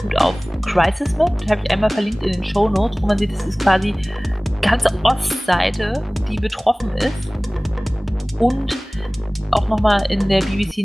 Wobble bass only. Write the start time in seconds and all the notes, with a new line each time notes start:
Already playing: G#1
1.06 G#1
2.12 G#1
2.97 G#1
3.82 G#1
4.46 G#1
5.52 G#1
6.80 G#1
7.86 G#1
8.93 G#1
9.78 G#1
10.63 G#1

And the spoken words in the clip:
gut auf Crisis Map, habe ich einmal verlinkt in den Show Notes, wo man sieht, es ist quasi die ganze Ostseite, die betroffen ist. Und auch nochmal in der BBC